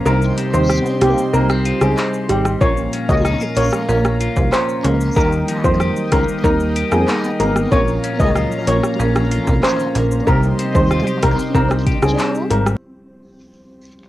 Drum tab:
HH |--x---x---x---x-|--x---x---x---x-|--x---x---x---x-|--x---x---x---x-|
SH |xxxxxxxxxxxxxxxx|xxxxxxxxxxxxxxxx|xxxxxxxxxxxxxxxx|xxxxxxxxxxxxxxxx|
CP |------------x---|------------x---|------------x---|------------x---|
SD |----r-r--r-r---r|----r--r-r--r---|----r-r----r---r|----r--r-r--r---|
BD |----------------|o--o-------o----|o--o--o-o-------|o--o-------o----|

HH |--x---x---x---x-|
SH |xxxxxxxxxxxxxxxx|
CP |------------x---|
SD |----r-r--r-r---r|
BD |o--o--o-o-o-----|